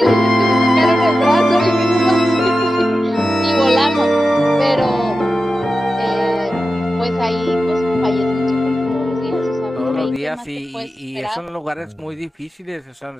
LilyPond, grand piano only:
\new Staff \with { instrumentName = "Grand piano" } { \time 4/4 \key f \major \tempo 4 = 72 a,8 c'8 <f' a'>8 a8 a,8 c'8 <f' a'>8 a8 | g,8 bes8 <d' bes'>8 d8 c,8 <f' a'>8 c,8 <e' bes'>8 | f,8 c'8 <f' a'>8 c8 c'8 c8 <f' a'>8 c'8 | }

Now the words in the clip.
Le digo, es que me tocaron el brazo. Le dije, no manches. Y, volamos. Pero, eh, pues ahí, pues fallece mucha gente todos los días. O sea, Todos los ahí, ¿qué días y, y, son lugares muy difíciles, o sea,